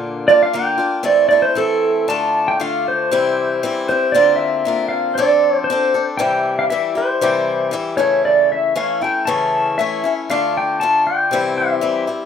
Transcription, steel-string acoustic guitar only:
\new Staff \with { instrumentName = "Steel-string acoustic guitar" } { \time 4/4 \key d \minor \tempo 4 = 117 <bes, d bes d' f'>8 <bes d' f'>8 <d bes d' f'>8 <bes d' f'>8 <a, e a c' e'>8 <a c' e'>8 <e a c' e'>4 | <d a d' f'>4 <d a d' f'>4 <c e g c' e'>4 <e g c' e'>8 <g c' e'>8 | <d bes c' f'>4 <d bes c' f'>4 <f c' d' a'>4 <f c' d' a'>8 <c' d' a'>8 | <c e g e' g'>4 <e g e' g'>8 <g e' g'>8 <c e g e' g'>4 <e g e' g'>8 <cis e a cis' e'>8~ |
<cis e a cis' e'>4 <e a cis' e'>8 <a cis' e'>8 <cis e a cis' e'>4 <e a cis' e'>8 <a cis' e'>8 | <d a d' f'>4 <d a d' f'>4 <c e g c' e'>4 <e g c' e'>8 <g c' e'>8 | }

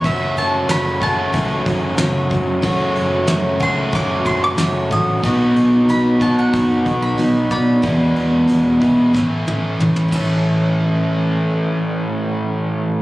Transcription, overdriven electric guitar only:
\new Staff \with { instrumentName = "Overdriven electric guitar" } { \clef bass \time 4/4 \key a \major \tempo 4 = 92 <fis, cis fis a cis' fis'>4. <fis, cis fis a cis' fis'>2~ <fis, cis fis a cis' fis'>8 | <fis, cis fis a cis' fis'>4. <fis, cis fis a cis' fis'>2~ <fis, cis fis a cis' fis'>8 | <b, fis b dis' fis'>4. <b, fis b dis' fis'>2~ <b, fis b dis' fis'>8 | <e, b, e gis b e'>4. <e, b, e gis b e'>8 <a, e a cis' e'>4. <a, e a cis' a'>8~ |
<a, e a cis' a'>1 | }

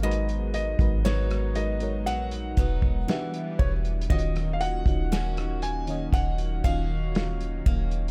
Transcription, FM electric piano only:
\new Staff \with { instrumentName = "FM electric piano" } { \time 4/4 \key ees \minor \tempo 4 = 59 <aes ees' ges' bes' ces''>8. <aes ees' ges' bes' ces''>8. <aes ees' ges' bes' ces''>16 <aes ees' ges' bes' des''>4~ <aes ees' ges' bes' des''>16 <e d' ges' g' e''>4 | <ees des' f' ges' ees''>8. <ees des' ees' ges' ges''>4 <ees des' ees' ges' ees''>8. <ees des' f' ges' ees''>4~ <ees des' f' ges' ees''>16 r16 | }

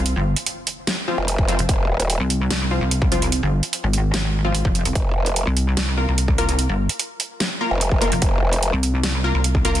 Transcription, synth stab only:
\new Staff \with { instrumentName = "Synth stab" } { \time 4/4 \key f \minor \tempo 4 = 147 r2 r8 <f c' f'>8 r8 <f c' f'>16 r16 | r2 r8 <f c' f'>8 r8 <f c' f'>16 r16 | r2 r8. <f c' f'>4~ <f c' f'>16 | r2 r8 <bes f' bes'>8 r8 <bes f' bes'>16 r16 |
r2 r8 <bes f' bes'>8 r8 <bes f' bes'>16 r16 | r2 r8 <bes f' bes'>8 r8 <bes f' bes'>16 r16 | }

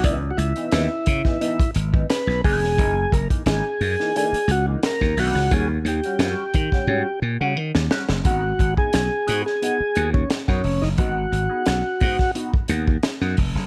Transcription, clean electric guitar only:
\new Staff \with { instrumentName = "Clean electric guitar" } { \time 4/4 \key cis \mixolydian \tempo 4 = 88 <e b dis'>16 r8 <e b dis'>16 <e b dis'>16 r8 <e b dis'>16 <e b dis'>16 r8 <e b dis'>16 r8 <e b dis'>16 r16 | <e ais dis'>16 r8 <e ais dis'>16 <e ais dis'>16 r8 <e ais dis'>16 <e ais dis'>16 r8 <e ais dis'>16 r8 <e ais dis'>16 r16 | <g cis' fis'>16 r8 <g cis' fis'>16 <g cis' fis'>16 r8 <g cis' fis'>16 <g cis' fis'>16 r8 <g cis' fis'>16 r8 <g cis' fis'>16 r16 | <b dis' fis'>16 r8 <b dis' gis'>16 r8 <b dis' fis'>16 r16 <b dis' fis'>16 r16 <b dis' fis'>16 r8 <b dis' fis'>16 r8 |
<b dis' fis'>16 r8 <b dis' gis'>16 r8 <b dis' fis'>16 r16 <b dis' fis'>16 r16 <b dis' fis'>16 r8 <b dis' fis'>16 r8 | }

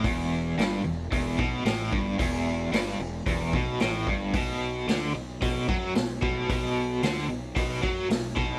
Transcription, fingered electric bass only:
\new Staff \with { instrumentName = "Fingered electric bass" } { \clef bass \time 4/4 \key b \dorian \tempo 4 = 112 e,,4 g,,8 e,,8 e,,8 b,,8 a,,8 g,,8 | e,,4 g,,8 e,,8 e,,8 b,,8 a,,8 g,,8 | b,,4 d,8 b,,8 b,,8 fis,8 b,,8 b,,8 | b,,4 d,8 b,,8 b,,8 fis,8 b,,8 b,,8 | }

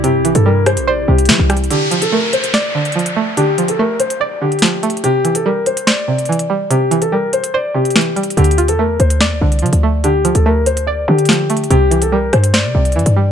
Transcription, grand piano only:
\new Staff \with { instrumentName = "Grand piano" } { \time 4/4 \key d \minor \tempo 4 = 144 g'8. a'16 bes'8 c''8 d''8 g'4. | g'8. a'16 bes'8 c''8 d''8 d''4. | g'8. a'16 bes'8 c''8 d''8 g'4. | g'8. a'16 bes'8 c''8 d''8 d''4. |
g'8. a'16 bes'8 c''8 d''8 g'4. | g'8. a'16 bes'8 c''8 d''8 d''4. | g'8. a'16 bes'8 c''8 d''8 g'4. | g'8. a'16 bes'8 c''8 d''8 d''4. | }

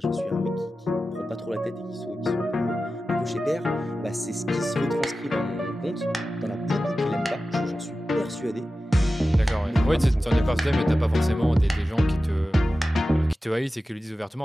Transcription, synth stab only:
\new Staff \with { instrumentName = "Synth stab" } { \clef bass \time 4/4 \key ees \minor \tempo 4 = 108 <ees ges bes f'>16 r16 <ees ges bes f'>8 r8 <ees ges bes f'>4 r4. | <ees ges bes f'>16 r16 <ees ges bes f'>8 r8 <ees ges bes f'>8 r8 <ees ges bes aes'>8. r8. | <d f bes f'>16 r16 <d f bes aes'>8 r8 <d f bes f'>4 r4. | <d f bes aes'>16 r16 <d f bes aes'>8 r8 <d f bes f'>8 r8 <d f bes d'>8. r8. |
<ees ges bes f'>8. r8. <ees ges bes f'>8 r8 <ees ges bes ees'>8 r16 <ees ges bes d'>8 r16 | <ees ges bes ges'>8. r8. <ees ges bes ees'>8 r8 <ees ges bes f'>8 r16 <ees ges bes f'>8 r16 | }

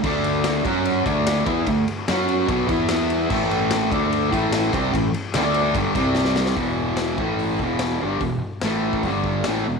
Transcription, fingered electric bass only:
\new Staff \with { instrumentName = "Fingered electric bass" } { \clef bass \time 4/4 \key d \lydian \tempo 4 = 147 d,4. fis,4 d,4 e,8 | d,8 r8 fis,4 b,,8 e,4. | a,,4. d,4 a,,4 c,8 | a,,8 r8 d,4 g,,8 c,4. |
e,,4. a,,4 e,,4 g,,8 | e,,8 r8 a,,4 g,,4 a,,8 e,,8 | }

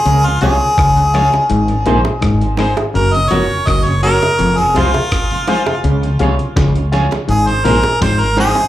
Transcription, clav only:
\new Staff \with { instrumentName = "Clav" } { \clef bass \time 4/4 \key des \major \tempo 4 = 83 des8 c16 r16 des8 r8 aes,8 bes,16 r16 aes,8 r8 | ges,8 f,16 r16 ges,8 r8 f,8 c16 r4 r16 | des8 c16 r16 des8 r8 aes,8 bes,16 r16 aes,8 r8 | }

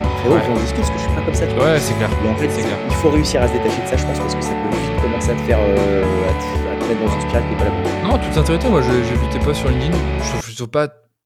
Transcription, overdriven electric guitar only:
\new Staff \with { instrumentName = "Overdriven electric guitar" } { \time 4/4 \key fis \minor \tempo 4 = 115 <fis, cis fis a cis'>4 <cis fis a cis'>8 <fis a cis'>4 <fis a cis'>8 <cis fis a cis'>4 | <fis, cis fis a cis'>4 <cis fis a cis'>8 <fis a cis'>4 <fis a cis'>8 <cis fis a cis'>8 <d fis a d'>8~ | <d fis a d'>4 <d fis a d'>8 <fis a d'>4 <fis a d'>8 <d fis a d'>4 | <d fis a d'>4 <d fis a d'>8 <fis a d'>4 <fis a d'>8 <d fis a d'>4 |
<cis e a cis'>4 <cis e a cis'>8 <e a cis'>4 <e a cis'>8 <cis e a cis'>4 | }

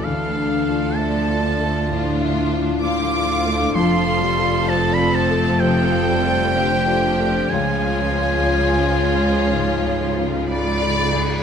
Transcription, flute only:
\new Staff \with { instrumentName = "Flute" } { \time 4/4 \key cis \phrygian \tempo 4 = 64 a'4 d''4. r8 f''4 | f''4 c''16 d''16 c''8 c''2 | cis''2. b''4 | }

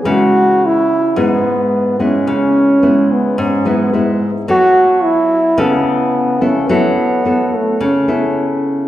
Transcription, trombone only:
\new Staff \with { instrumentName = "Trombone" } { \time 4/4 \key cis \phrygian \tempo 4 = 108 fis'4 e'4 b4. cis'8 | cis'4. b8 cis'8 b4 r8 | fis'4 e'4 b4. cis'8 | b4. a8 cis'8 cis'4 r8 | }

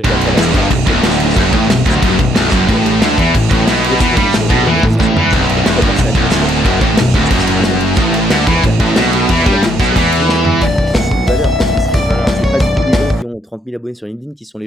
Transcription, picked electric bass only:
\new Staff \with { instrumentName = "Picked electric bass" } { \clef bass \time 4/4 \key b \minor \tempo 4 = 181 b,,,4 e,,8 g,,8 b,,,8 b,,,8 d,,4 | fis,,8 a,,8 b,,,8 d,,8 fis,,8 b,,,8 b,,,8 fis,,8 | a,,4 d,8 e,8 a,,8 a,,8 b,,4 | e,8 g,8 a,,8 b,,8 e,8 a,,8 a,,8 e,8 |
b,,,4 e,,8 g,,8 b,,,8 b,,,8 d,,4 | fis,,8 a,,8 b,,,8 d,,8 fis,,2 | a,,4 d,8 e,8 a,,8 a,,8 b,,4 | e,8 g,8 a,,8 b,,8 e,2 |
b,,,8 b,,,8 b,,,8 b,,8 b,,,8 b,,,8 b,,,8 b,,,8 | b,,,8 b,,,8 b,,,4 b,,,8 a,,8 gis,,8 a,,8 | }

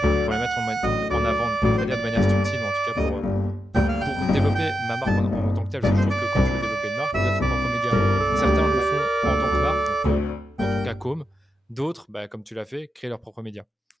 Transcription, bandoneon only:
\new Staff \with { instrumentName = "Bandoneon" } { \time 4/4 \key g \minor \tempo 4 = 114 d''8 fis''4 ees''8 d''4 d''16 c''16 d''8~ | d''8 d''4 ees''8 r4 g''16 f''16 g''8~ | g''8 g''4 a''8 r4 d''16 c''16 d''8~ | d''8 d''4 e''8 d''2~ |
d''2. r4 | g''8 r2. r8 | }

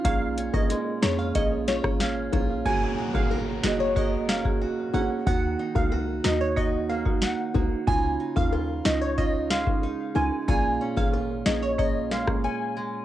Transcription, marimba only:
\new Staff \with { instrumentName = "Marimba" } { \time 4/4 \key ges \lydian \tempo 4 = 92 <bes des' aes'>8. <bes des' aes'>8. <bes des' aes'>8 <bes des' aes'>16 r8 <bes des' aes'>16 r8 <bes des' aes'>16 r16 | <bes ges' aes'>8. <bes ges' aes'>8. <bes ges' aes'>8 <bes ges' aes'>16 r8 <bes ges' aes'>16 r8 <bes ges' aes'>16 r16 | <bes ees' ges'>8. <bes ees' ges'>8. <bes ees' ges'>8 <bes ees' ges'>16 r8 <bes ees' ges'>16 r8 <bes ees' ges'>16 r16 | <des' ees' f'>8. <des' ees' f'>8. <des' ees' f'>8 <des' ees' f'>16 r8 <des' ees' f'>16 r8 <des' ees' f'>16 r16 |
<bes des' aes'>8. <bes des' aes'>8. <bes des' aes'>8 <bes des' aes'>16 r8 <bes des' aes'>16 r4 | }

